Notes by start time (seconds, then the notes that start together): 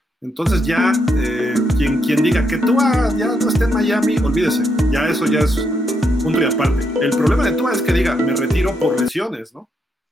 0.46 A3, kick, shaker
0.63 shaker
0.77 B3
0.94 shaker
1.08 D#4, kick, shaker
1.25 shaker
1.39 F#4
1.56 A3, shaker
1.70 kick, shaker
1.86 B3, shaker
2.17 D#4, shaker
2.32 A3, kick, shaker
2.48 shaker
2.63 B3
2.79 shaker
2.93 D#4, kick, shaker
3.10 shaker
3.24 F#4
3.41 A3, shaker
3.55 kick, shaker
3.72 B3, shaker
4.03 D#4, shaker
4.17 A3, kick, shaker
4.34 shaker
4.48 B3
4.64 shaker
4.79 D#4, kick, shaker
4.95 shaker
5.10 F#4
5.26 A3, shaker
5.41 kick, shaker
5.57 E4, shaker
5.88 G4, shaker
6.03 B3, kick, shaker
6.20 shaker
6.34 E4
6.51 shaker
6.65 G4, kick, shaker
6.81 shaker
6.96 B4
7.12 B3, shaker
7.27 kick, shaker
7.43 E4, shaker
7.74 G4, shaker
7.89 B3, kick, shaker
8.05 shaker
8.19 E4
8.36 shaker
8.50 G4, kick, shaker
8.67 shaker
8.81 B4
8.98 B3, shaker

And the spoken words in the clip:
Entonces ya, eh, quien, quien diga que Tua ya no está en Miami, olvídese, ya eso ya es punto y aparte. El problema de Tua es que diga, me retiro por lesiones, ¿no?